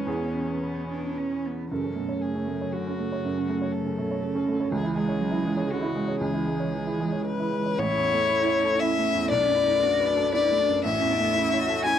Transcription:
Already playing: B2 E3 C#4 B4
0.05 E2 B3 G#4
0.62 B3
0.92 D4
1.18 C#4
1.46 B3
1.71 F#2 C#3 F#3 A3 C#4 A4
1.84 C#4
1.95 B2 A3
2.09 C#5
2.22 C#3 G#4
2.35 C#4
2.47 A3
2.61 C#5
2.73 D3 F#4
2.87 C#4
2.99 C#3 A3
3.12 C#5
3.25 F#2
3.37 C#4
3.49 A3
3.62 C#5
3.72 C#3 A4
3.87 C#4
3.98 B2 A3
4.11 C#5
4.23 C#3
4.35 C#4
4.47 D3 A3
4.60 C#5
4.71 C#2 E3 G#4
4.83 E4
4.95 G#3 G#4
5.08 C#5
5.19 F#3
5.31 E4
5.44 E3 G#3
5.57 C#5
5.67 D3 F#4
5.82 E4
5.91 C#3 G#3
6.08 C#5
6.18 C#2 E3 G#4
6.33 E4
6.46 G#3
6.60 C#5
6.86 E4
7.00 G#3
7.12 C#5
7.26 B4
7.39 E4
7.52 G#3
7.66 C#5
7.78 A1 A3 E4 A4 C#5
7.97 E2
8.14 A3
8.30 E4
8.47 C#5
8.64 A4
8.79 C#4 E4 E5
8.99 A3
9.15 E2
9.30 B1 D4 F#4 B4 D5
9.49 F#2
9.55 E4
9.66 A3
9.83 D4 F#4
10.00 B4
10.07 D4
10.17 A4
10.32 D4 E4 D5
10.52 A3
10.58 D4
10.69 F#2
10.84 A1 C#4 E4 C#5 E5
11.02 E2
11.11 D4
11.20 A3
11.34 C#4 E4
11.54 C#5
11.61 F#4
11.69 A4
11.85 C#4 E4 G#5

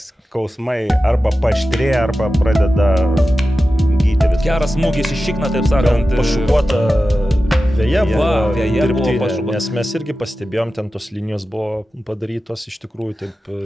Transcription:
0.90 C2 C3 G3 B3 E4 F#5, kick, closed hi-hat
1.31 closed hi-hat
1.52 E5, closed hi-hat
1.62 closed hi-hat
1.72 finger snap, closed hi-hat
1.93 closed hi-hat
2.14 closed hi-hat
2.34 C2, kick, closed hi-hat
2.55 C2 E5, kick, closed hi-hat
2.76 C2
2.97 closed hi-hat
3.17 C2 D5, kick, closed hi-hat, open hi-hat
3.28 closed hi-hat
3.38 finger snap, closed hi-hat
3.59 C2, kick, closed hi-hat
3.79 C2, closed hi-hat
4.00 C2, kick, closed hi-hat
4.20 D1 F#3 A3 D4 E5, kick, closed hi-hat
4.62 closed hi-hat
4.83 D5, closed hi-hat
4.93 closed hi-hat
5.04 finger snap, closed hi-hat
5.24 closed hi-hat
5.45 closed hi-hat
5.66 D1, kick, closed hi-hat
5.86 D1 D5, kick, closed hi-hat
6.07 D1
6.28 closed hi-hat
6.48 C1 B4, kick, closed hi-hat, open hi-hat
6.59 closed hi-hat
6.69 A2 C5, finger snap, closed hi-hat
6.89 F#1 D5, kick, closed hi-hat
7.10 D1, closed hi-hat
7.31 D1, kick, closed hi-hat
7.52 C2 B2 C3 G3 E4 C5, kick, clap

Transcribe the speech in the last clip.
skausmai arba paštrė, arba pradeda gyti visą. Geras smūgis iš šikną, taip sakant. Gal pašukuota vėja buvo. Vėja buvo pašukuota. Nes mes irgi pastebėjom, ten tos linijos buvo padarytos iš tikrųjų, taip,